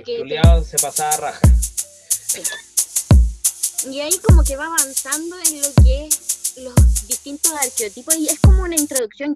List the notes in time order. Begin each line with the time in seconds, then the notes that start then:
0.44 kick, cabasa
0.78 cabasa
0.96 cabasa
1.12 cabasa
1.44 kick, cabasa
1.63 cabasa
1.78 cabasa
2.11 cabasa
2.29 cabasa
2.45 cabasa
2.78 cabasa
2.96 cabasa
3.11 kick, cabasa
3.45 cabasa
3.63 cabasa
3.79 cabasa
4.12 cabasa
4.29 kick, cabasa
4.46 cabasa
4.79 cabasa
4.97 cabasa
5.12 cabasa
5.45 cabasa
5.63 cabasa
5.78 kick, cabasa
6.11 cabasa
6.29 cabasa
6.45 cabasa
6.77 kick, cabasa
6.96 cabasa
7.11 cabasa
7.45 cabasa
7.62 cabasa
7.78 cabasa
8.11 cabasa
8.29 cabasa
8.44 kick, cabasa
8.78 cabasa
8.96 cabasa